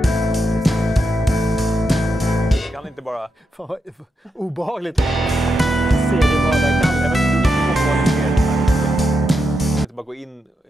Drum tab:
CC |----------------|x---------------|x---------------|----------------|
HH |o-o-o-o-o-o-o-o-|----------------|--o-o-o-o-o-o-o-|o-o-o-o-o-o-o-o-|
SD |----o-------o---|----------------|----o-------o---|----o-------o--o|
BD |o-----o-o-------|o---------------|o-----o-o-------|o-----o-o-------|